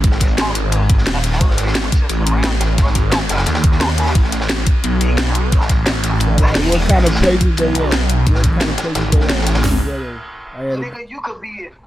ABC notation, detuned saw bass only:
X:1
M:4/4
L:1/8
Q:1/4=175
K:Alyd
V:1 name="Detuned saw bass" clef=bass
G,,,3 G,,,2 G,,, D,,,2 | G,,,3 z A,,, A,,,3 | G,,,3 F,,, D,,4 | A,,,3 z B,,, B,,,3 |
A,,,3 A,,,2 A,,, E,,,2 | A,,,3 z B,,, B,,,3 | A,,,3 z A,,,4 | G,,, z6 z |]